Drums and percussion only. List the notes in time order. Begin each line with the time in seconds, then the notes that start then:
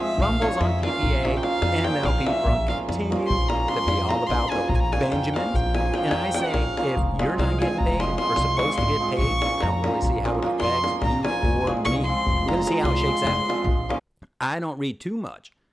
0.18 davul low
0.42 davul high
0.52 davul high
0.61 davul high
0.83 davul high
1.03 davul low
1.14 davul high
1.25 davul high
1.34 davul high
1.43 davul high
1.62 davul high
1.85 davul high
2.03 davul high, davul low
2.27 davul high
2.45 davul low
2.68 davul high
2.80 davul high
2.89 davul high
3.01 davul high
3.12 davul high
3.30 davul low
3.41 davul high
3.50 davul high
3.60 davul high
3.68 davul high
3.88 davul high
3.99 davul high
4.11 davul high
4.30 davul high, davul low
4.52 davul high
4.61 davul high
4.69 davul low
4.93 davul high
5.03 davul high
5.12 davul high
5.36 davul high
5.54 davul low
5.64 davul high
5.75 davul high
5.86 davul high
5.94 davul high
6.11 davul high
6.34 davul high
6.54 davul high, davul low
6.77 davul high
6.97 davul low
7.19 davul high
7.30 davul high
7.39 davul high
7.62 davul high
7.80 davul low
7.90 davul high
8.00 davul high
8.10 davul high
8.18 davul high
8.36 davul high
8.59 davul high
8.78 davul high, davul low
9.18 davul low
9.42 davul high
9.51 davul high
9.60 davul high
9.84 davul high
10.02 davul low
10.14 davul high
10.25 davul high
10.35 davul high
10.43 davul high
10.60 davul high
10.84 davul high
11.02 davul high, davul low
11.25 davul high
11.43 davul low
11.56 davul high
11.67 davul high
11.77 davul high
11.86 davul high
11.98 davul high
12.27 davul low
12.38 davul high
12.49 davul high
12.57 davul high
12.67 davul high
12.78 davul high
12.85 davul high
12.97 davul high
13.27 davul high
13.39 davul high
13.50 davul high
13.58 davul high
13.67 davul low
13.90 davul high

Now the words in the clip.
Rumbles on PPA, MLP front continue to be all about those Benjamins. And I say, if you're not getting paid or supposed to get paid, I don't really see how it affects you or me. We're going to see how it shakes out. I don't read too much